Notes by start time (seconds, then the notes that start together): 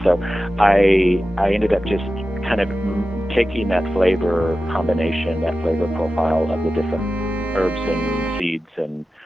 Already playing: A#1 A#2 F3 A#3 D4 A#4 D5
0.15 A#3
0.36 A#4
0.57 A#3
0.79 D4
1.01 A#3
1.22 A#4
1.44 C5
1.64 A#4
1.84 C2 G3 G4 D#5
2.07 G4
2.27 A#3
2.49 D#4
2.69 A#3
2.91 G4
3.12 A#3
3.34 D#4
3.54 A#3
3.77 G4
3.99 G#4
4.21 G4
4.40 D#2 A#3
4.62 G4
4.83 A#3
5.04 D#4
5.25 A#3
5.46 G4
5.68 A#3
5.90 D#4
6.12 A#3
6.33 G4
6.54 G#4
6.76 G4
6.97 G#1 G#2 G#3 C4 G#4 D#5
7.19 G#4
7.41 G#3
7.63 D#4
7.85 G#3
8.06 G#4
8.27 G#3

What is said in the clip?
So I I ended up just kind of taking that flavor combination, that flavor profile of the different herbs and seeds and